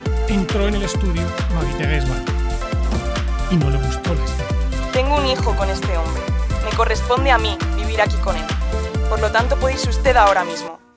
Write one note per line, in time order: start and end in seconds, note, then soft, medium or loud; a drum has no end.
0.00 3.57 A3 medium
0.00 7.13 C4 medium
0.00 3.57 A4 medium
0.06 3.58 F3 medium
0.06 0.63 A4 loud
0.06 0.41 A4 medium
0.06 1.82 C5 medium
0.06 0.41 F5 loud
0.06 kick loud
0.06 closed hi-hat medium
0.17 closed hi-hat medium
0.28 0.41 F1 loud
0.28 open hi-hat loud
0.39 closed hi-hat medium
0.50 0.77 F4 medium
0.50 0.77 D5 loud
0.50 kick loud
0.50 clap loud
0.50 closed hi-hat medium
0.61 closed hi-hat medium
0.72 0.86 F1 medium
0.72 open hi-hat loud
0.83 1.10 A4 medium
0.83 1.10 C5 medium
0.83 closed hi-hat medium
0.94 kick loud
0.94 closed hi-hat medium
1.06 closed hi-hat medium
1.17 1.30 F2 medium
1.17 1.44 C5 medium
1.17 1.44 E5 medium
1.17 open hi-hat loud
1.22 closed hi-hat medium
1.28 closed hi-hat medium
1.39 kick loud
1.39 clap loud
1.39 closed hi-hat medium
1.50 1.77 A4 medium
1.50 1.77 C5 medium
1.50 closed hi-hat soft
1.61 1.75 F1 medium
1.61 3.52 F4 medium
1.61 open hi-hat loud
1.72 closed hi-hat medium
1.83 3.59 D5 medium
1.83 2.19 F5 medium
1.83 2.19 A5 loud
1.83 kick loud
1.83 closed hi-hat medium
1.94 closed hi-hat medium
2.05 2.19 F1 loud
2.05 open hi-hat loud
2.17 closed hi-hat medium
2.28 2.55 A4 medium
2.28 2.55 F5 loud
2.28 kick loud
2.28 clap loud
2.28 closed hi-hat medium
2.39 closed hi-hat medium
2.50 2.64 F1 medium
2.50 open hi-hat loud
2.61 2.88 C5 medium
2.61 2.88 E5 loud
2.61 closed hi-hat medium
2.72 kick loud
2.72 closed hi-hat medium
2.83 open hi-hat medium
2.94 3.08 C2 medium
2.94 3.21 F4 medium
2.94 3.21 D5 medium
2.94 kick medium
2.94 open hi-hat loud
3.00 closed hi-hat medium
3.06 closed hi-hat soft
3.17 kick loud
3.17 clap loud
3.17 closed hi-hat medium
3.28 3.55 F4 medium
3.28 3.55 D5 loud
3.28 closed hi-hat soft
3.39 3.53 F1 medium
3.39 open hi-hat loud
3.50 closed hi-hat medium
3.61 7.13 E3 medium
3.61 7.13 G3 medium
3.61 5.37 G4 medium
3.61 4.19 G4 loud
3.61 7.13 C5 medium
3.61 3.97 E5 medium
3.61 3.97 G5 loud
3.61 kick loud
3.61 closed hi-hat medium
3.72 closed hi-hat medium
3.83 3.97 C2 loud
3.83 open hi-hat loud
3.94 closed hi-hat soft
4.06 4.33 C5 medium
4.06 4.33 E5 loud
4.06 kick loud
4.06 clap loud
4.06 closed hi-hat medium
4.17 closed hi-hat soft
4.28 4.41 C2 medium
4.28 open hi-hat loud
4.39 4.66 B4 medium
4.39 4.66 D5 medium
4.39 closed hi-hat medium
4.50 kick loud
4.50 closed hi-hat medium
4.61 closed hi-hat soft
4.72 4.86 G1 medium
4.72 4.99 C5 medium
4.72 4.99 E5 medium
4.72 open hi-hat loud
4.78 closed hi-hat medium
4.83 closed hi-hat soft
4.94 kick loud
4.94 clap loud
4.94 closed hi-hat medium
5.06 5.33 B4 medium
5.06 5.33 D5 loud
5.06 closed hi-hat soft
5.17 5.30 C2 medium
5.17 7.08 G4 loud
5.17 open hi-hat loud
5.28 closed hi-hat medium
5.39 7.15 A4 medium
5.39 5.75 E5 medium
5.39 5.75 G5 loud
5.39 kick loud
5.39 closed hi-hat medium
5.50 closed hi-hat medium
5.61 5.75 C2 loud
5.61 open hi-hat loud
5.72 closed hi-hat soft
5.83 6.10 C5 medium
5.83 6.10 E5 loud
5.83 kick loud
5.83 clap loud
5.83 closed hi-hat medium
5.94 closed hi-hat medium
6.06 6.19 C2 medium
6.06 open hi-hat loud
6.17 6.44 B4 medium
6.17 6.44 D5 loud
6.17 closed hi-hat medium
6.28 kick loud
6.28 closed hi-hat medium
6.39 open hi-hat medium
6.50 6.64 G1 medium
6.50 6.77 C5 medium
6.50 6.77 E5 medium
6.50 kick medium
6.50 open hi-hat loud
6.56 closed hi-hat medium
6.61 closed hi-hat medium
6.72 kick loud
6.72 clap loud
6.72 closed hi-hat medium
6.83 7.10 B4 medium
6.83 7.10 D5 loud
6.83 closed hi-hat medium
6.94 7.08 C2 medium
6.94 open hi-hat loud
7.06 closed hi-hat medium
7.17 10.68 F3 medium
7.17 10.68 A3 medium
7.17 10.68 D4 medium
7.17 7.75 E4 loud
7.17 10.68 D5 medium
7.17 7.53 F5 medium
7.17 7.53 A5 loud
7.17 kick loud
7.17 closed hi-hat medium
7.28 closed hi-hat medium
7.39 7.53 D2 loud
7.39 open hi-hat loud
7.50 closed hi-hat medium
7.61 7.88 D5 medium
7.61 7.88 F5 loud
7.61 kick loud
7.61 clap loud
7.61 closed hi-hat medium
7.72 closed hi-hat medium
7.83 7.97 D2 medium
7.83 open hi-hat loud
7.95 8.21 C5 medium
7.95 8.21 E5 medium
7.95 closed hi-hat medium
8.06 kick loud
8.06 closed hi-hat medium
8.17 closed hi-hat medium
8.28 8.41 D1 medium
8.28 8.55 E5 medium
8.28 8.55 G5 loud
8.28 open hi-hat loud
8.33 closed hi-hat medium
8.39 closed hi-hat medium
8.50 kick loud
8.50 clap loud
8.50 closed hi-hat medium
8.61 8.88 C5 medium
8.61 8.88 E5 loud
8.61 closed hi-hat medium
8.72 8.86 D2 medium
8.72 10.63 A4 medium
8.72 open hi-hat loud
8.83 closed hi-hat medium
8.94 9.30 D5 medium
8.94 9.30 F5 loud
8.94 kick loud
8.94 closed hi-hat medium
9.06 closed hi-hat medium
9.17 9.30 D2 loud
9.17 open hi-hat loud
9.28 closed hi-hat medium
9.39 9.66 F4 medium
9.39 9.66 D5 loud
9.39 kick loud
9.39 clap loud
9.39 closed hi-hat medium
9.50 closed hi-hat medium
9.61 9.75 D2 medium
9.61 open hi-hat loud
9.72 9.99 A4 medium
9.72 9.99 C5 loud
9.72 closed hi-hat medium
9.83 kick loud
9.83 closed hi-hat medium
9.94 open hi-hat medium
10.06 10.19 D1 medium
10.06 10.33 D4 medium
10.06 10.33 B4 medium
10.06 kick medium
10.06 open hi-hat loud
10.11 closed hi-hat medium
10.17 closed hi-hat medium
10.28 clap loud
10.28 closed hi-hat medium
10.39 10.66 D4 medium
10.39 10.66 B4 medium
10.39 closed hi-hat medium
10.50 open hi-hat loud
10.61 closed hi-hat medium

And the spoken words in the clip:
entró en el estudio Marie-Thérèse Walter. Y no le gustó la escena. Tengo un hijo con este hombre. Me corresponde a mí vivir aquí con él. Por lo tanto, puede irse usted ahora mismo.